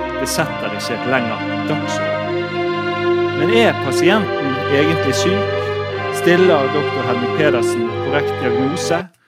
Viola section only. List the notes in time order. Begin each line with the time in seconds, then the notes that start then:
Already playing: D#4
0.42 D4
1.82 D#4
2.27 F4
4.10 G4
5.48 G#4
5.94 G4
7.36 F4
7.87 G#4
8.92 G4